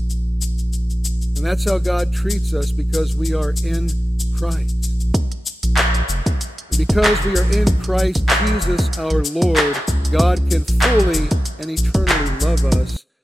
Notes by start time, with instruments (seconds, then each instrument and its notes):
Already playing: sub bass A#1
0.10 cabasa
0.41 cabasa
0.58 cabasa
0.73 cabasa
0.90 cabasa
1.05 cabasa
1.22 cabasa
1.36 cabasa
1.67 cabasa
1.84 cabasa
1.99 cabasa
2.16 cabasa
2.30 cabasa
2.48 cabasa
2.62 cabasa
2.93 cabasa
3.11 cabasa
3.25 cabasa
3.42 cabasa
3.56 cabasa
3.74 cabasa
3.88 cabasa
4.20 cabasa
4.37 cabasa
4.51 cabasa
4.69 cabasa
4.83 cabasa
5.00 cabasa
5.14 kick, closed hi-hat, cabasa
5.32 closed hi-hat
5.46 cabasa
5.63 sub bass A#1, closed hi-hat, cabasa
5.77 clap, closed hi-hat, cabasa
5.94 closed hi-hat, cabasa
6.09 sub bass F1, cabasa
6.26 kick, closed hi-hat, cabasa
6.41 closed hi-hat, cabasa
6.58 closed hi-hat
6.72 sub bass A#1, cabasa
6.89 sub bass F1, kick, closed hi-hat, cabasa
7.04 clap, closed hi-hat, cabasa
7.21 cabasa
7.35 sub bass A#1, cabasa
7.53 closed hi-hat, cabasa
7.67 kick, closed hi-hat, cabasa
7.84 closed hi-hat
7.98 cabasa
8.15 sub bass A#1, kick, closed hi-hat, cabasa
8.30 clap, closed hi-hat, cabasa
8.47 closed hi-hat, cabasa
8.61 sub bass F1, cabasa
8.79 kick, closed hi-hat, cabasa
8.93 closed hi-hat, cabasa
9.10 sub bass A#1, closed hi-hat
9.25 cabasa
9.42 kick, closed hi-hat, cabasa
9.57 clap, closed hi-hat, cabasa
9.74 clap, cabasa
9.88 sub bass C#2, kick, cabasa
10.05 closed hi-hat, cabasa
10.19 kick, closed hi-hat, cabasa
10.37 closed hi-hat
10.51 cabasa
10.68 sub bass A#1, closed hi-hat, cabasa
10.82 clap, closed hi-hat, cabasa
11.00 closed hi-hat, cabasa
11.14 sub bass F1, cabasa
11.31 kick, closed hi-hat, cabasa
11.46 closed hi-hat, cabasa
11.63 closed hi-hat
11.77 sub bass A#1, cabasa
11.94 sub bass F1, kick, closed hi-hat, cabasa
12.09 clap, closed hi-hat, cabasa
12.26 cabasa
12.40 sub bass A#1, cabasa
12.57 closed hi-hat, cabasa
12.72 kick, closed hi-hat, cabasa
12.89 closed hi-hat